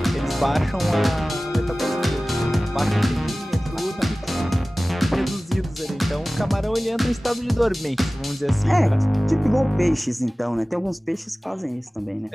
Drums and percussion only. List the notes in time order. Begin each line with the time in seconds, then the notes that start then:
0.05 kick, snare, closed hi-hat, cabasa
0.18 closed hi-hat
0.30 open hi-hat, cabasa
0.43 closed hi-hat, muted conga, high conga, low conga, cabasa
0.55 kick, closed hi-hat, cabasa
0.68 closed hi-hat, muted conga
0.80 open hi-hat, high conga, cabasa
0.93 closed hi-hat, cabasa
1.05 kick, snare, closed hi-hat, cabasa
1.18 closed hi-hat, high conga, cabasa
1.29 open hi-hat, low conga, cabasa
1.43 closed hi-hat, cabasa
1.55 kick, closed hi-hat, high conga, cabasa
1.67 closed hi-hat, low conga
1.79 open hi-hat, cabasa
1.92 closed hi-hat, muted conga, high conga, cabasa
2.04 kick, snare, closed hi-hat, cabasa
2.17 closed hi-hat
2.29 open hi-hat, cabasa
2.41 closed hi-hat, muted conga, high conga, low conga, cabasa
2.54 kick, closed hi-hat, cabasa
2.66 closed hi-hat, muted conga
2.79 open hi-hat, high conga, cabasa
2.91 closed hi-hat, cabasa
3.03 kick, snare, closed hi-hat, cabasa
3.16 closed hi-hat, high conga, cabasa
3.28 open hi-hat, low conga, cabasa
3.40 closed hi-hat, cabasa
3.52 kick, closed hi-hat, high conga, cabasa
3.66 closed hi-hat, low conga
3.78 open hi-hat, muted conga, cabasa
3.91 closed hi-hat, high conga, cabasa
4.03 kick, snare, closed hi-hat, cabasa
4.15 closed hi-hat
4.27 open hi-hat, cabasa
4.40 closed hi-hat, muted conga, high conga, low conga, cabasa
4.52 kick, closed hi-hat, cabasa
4.65 closed hi-hat, muted conga
4.77 open hi-hat, high conga, cabasa
4.90 closed hi-hat, cabasa
5.02 kick, snare, closed hi-hat, cabasa
5.14 closed hi-hat, high conga, cabasa
5.27 open hi-hat, low conga, cabasa
5.39 closed hi-hat, cabasa
5.51 kick, closed hi-hat, high conga, cabasa
5.64 closed hi-hat, low conga
5.76 open hi-hat, cabasa
5.89 closed hi-hat, muted conga, high conga, cabasa
6.01 kick, snare, closed hi-hat, cabasa
6.14 closed hi-hat
6.26 open hi-hat, cabasa
6.38 closed hi-hat, muted conga, high conga, low conga, cabasa
6.51 kick, closed hi-hat
6.63 closed hi-hat
6.75 open hi-hat
6.88 closed hi-hat
7.00 kick, snare, closed hi-hat
7.13 closed hi-hat
7.25 open hi-hat
7.38 closed hi-hat
7.50 kick, closed hi-hat
7.62 closed hi-hat
7.74 open hi-hat
7.87 closed hi-hat
7.99 kick, snare, closed hi-hat
8.12 closed hi-hat
8.24 open hi-hat
8.37 closed hi-hat
8.49 kick